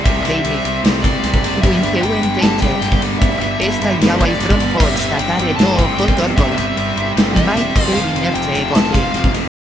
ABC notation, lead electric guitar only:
X:1
M:4/4
L:1/8
Q:1/4=152
K:C
V:1 name="Lead electric guitar"
e e3 z d3 | e2 g2 a g2 z | e e3 z d3 | e e g2 a g2 z |
e e3 z e3 | f2 g2 a f2 z |]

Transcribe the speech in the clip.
They might. Wincew en Teicheu. Esta away from foods that hot or cold. Bite their inner cheek or lip.